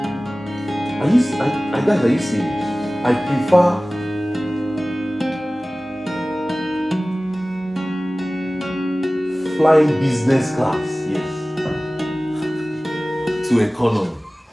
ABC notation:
X:1
M:4/4
L:1/16
Q:1/4=70
K:Abmix
V:1 name="Steel-string acoustic guitar"
A,, D E A A, E A D A,, D E A A, E A D | A,,2 E2 C2 E2 C2 E2 B2 E2 | G,2 G2 D2 G2 D2 G2 B2 G2 | E,2 G2 E2 G2 E2 G2 B2 G2 |]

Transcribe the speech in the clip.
Are you, I, I guys, are you seeing? I prefer flying business class, yes, to economy.